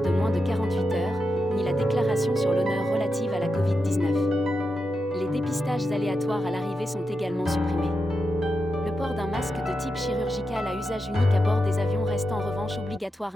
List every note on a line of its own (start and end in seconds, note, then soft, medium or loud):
0.00 1.92 C#4 medium
0.00 0.32 F#4 medium
0.00 1.80 G#4 medium
0.00 2.35 C#5 medium
0.00 0.76 F#5 medium
0.00 1.80 G#5 medium
0.04 1.79 F#2 medium
0.18 1.50 B3 medium
0.33 1.35 F#4 medium
0.48 1.19 A4 medium
0.62 1.04 B4 medium
0.77 1.80 F#5 medium
0.91 3.55 A5 medium
1.05 2.21 B4 medium
1.20 3.56 A4 medium
1.36 1.80 F#4 medium
1.51 5.41 B3 medium
1.66 1.81 C#3 medium
1.80 3.57 A2 medium
1.93 3.26 C#4 medium
2.08 3.10 G4 medium
2.22 2.95 B4 medium
2.36 2.80 C#5 medium
2.52 5.47 G5 medium
2.66 4.45 B5 medium
2.81 3.57 C#5 medium
2.96 3.99 B4 medium
3.11 5.47 G4 medium
3.27 3.57 C#4 medium
3.41 3.57 E3 medium
3.55 5.46 G2 medium
3.70 5.10 D4 medium
3.86 4.92 F#4 medium
4.00 4.75 B4 medium
4.15 4.59 D5 medium
4.31 6.27 F#5 medium
4.46 8.36 B5 medium
4.60 6.11 D5 medium
4.76 8.66 B4 medium
4.93 5.76 F#4 medium
5.11 5.59 D4 medium
5.27 5.46 D3 soft
5.43 7.49 B2 medium
5.60 7.10 D4 soft
5.77 6.94 F#4 soft
5.95 6.76 A4 soft
6.12 6.60 D5 medium
6.28 9.33 F#5 medium
6.46 9.37 A5 medium
6.62 7.77 D5 soft
6.78 8.09 A4 soft
6.95 10.85 F#4 soft
7.11 9.36 D4 soft
7.29 11.19 F#3 soft
7.45 9.36 E1 medium
7.45 9.37 E2 medium
7.45 8.41 G5 medium
7.78 8.72 D5 medium
8.10 9.36 A4 medium
8.42 9.03 G5 medium
8.73 9.37 D5 medium
9.04 12.94 G5 medium
9.34 11.17 C2 medium
9.34 10.25 F#5 loud
9.65 10.54 E5 medium
9.95 11.76 B4 medium
10.27 10.84 F#5 medium
10.56 11.17 E5 medium
10.86 11.14 F#5 medium
11.14 12.98 G1 medium
11.14 12.98 G2 medium
11.14 12.06 F#5 medium
11.45 12.38 D5 medium
11.77 12.98 B4 medium
12.07 12.69 F#5 medium
12.39 12.98 D5 medium
12.70 12.98 F#5 medium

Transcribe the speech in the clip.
de moins de 48 heures, ni la déclaration sur l'honneur relative à la Covid-19. Les dépistages aléatoires à l'arrivée sont également supprimés. Le port d'un masque de type chirurgical à usage unique à bord des avions reste en revanche obligatoire,